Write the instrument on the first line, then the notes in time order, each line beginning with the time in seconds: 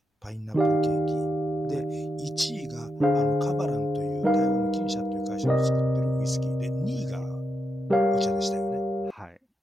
tine electric piano
0.54 D#3 D#4 G4
0.59 D5 F5
3.00 D3 D4 G#4 C5 F5
4.23 G3 D#4 A#4 B4 F5
5.43 C3 C4 A#4
5.48 D5 D#5
7.90 G3 G4 A#4 C#5 F5